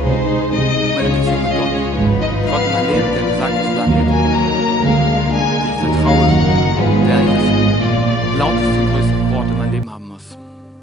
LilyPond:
<<
  \new Staff \with { instrumentName = "Violin section" } { \time 4/4 \key cis \mixolydian \tempo 4 = 124 bis'4 dis''4 cis''8 eis''8 dis''8 cis''8 | \key bes \phrygian r8 ees''8 f''4 d''4 f''4 | r8 aes''8 bes''4 f''4 aes''4 | r8 f''8 ges''4 ces''8 des''8 ees''4 |
d''2.~ d''8 r8 | }
  \new Staff \with { instrumentName = "Violin section" } { \time 4/4 \key cis \mixolydian << { gis'8 gis'8 gis'8 gis'8 gis'8 gis'8 gis'8 gis'8 | \key bes \phrygian ces''1 | bes'1 | bes'4 bes'4 aes'2 |
f'2.~ f'8 r8 | } \\ { dis'8 dis'8 dis'8 dis'8 eis'8 eis'8 eis'8 eis'8 | aes16 ces'16 ees'16 f'16 ees'16 ces'16 aes16 ces'16 bes16 d'16 f'16 d'16 bes16 d'16 f'16 d'16 | bes16 ees'16 bes16 ees'16 bes16 ees'16 bes16 ees'16 aes16 bes16 d'16 f'16 d'16 bes16 aes16 bes16 | ees'4 ees'4 f'2 |
f'2.~ f'8 r8 | } >> }
  \new Staff \with { instrumentName = "Viola section" } { \clef bass \time 4/4 \key cis \mixolydian << { dis'8 dis'8 dis'8 dis'8 cis'8 cis'8 cis'8 cis'8 | \key bes \phrygian ees'2 bes2~ | bes1 | bes4 bes4 ces'2 |
bes2.~ bes8 r8 | } \\ { gis8 gis8 gis8 gis8 gis8 gis8 gis8 gis8 | f1 | ges2 aes2 | ges4 ges4 f2 |
f2.~ f8 r8 | } >> }
  \new Staff \with { instrumentName = "Cello section" } { \clef bass \time 4/4 \key cis \mixolydian bis,4 bis,4 cis4 cis4 | \key bes \phrygian aes,4 r4 bes,4 r4 | ees,4 r4 d,4 r4 | ees,4 ges,4 aes,2 |
bes,2.~ bes,8 r8 | }
  \new Staff \with { instrumentName = "Double bass section" } { \clef bass \time 4/4 \key cis \mixolydian bis,,4 bis,,4 cis,4 cis,4 | \key bes \phrygian aes,,4 r4 bes,,4 r4 | ees,4 r4 d,4 r4 | ees,4 ges,,4 aes,,2 |
bes,,2.~ bes,,8 r8 | }
>>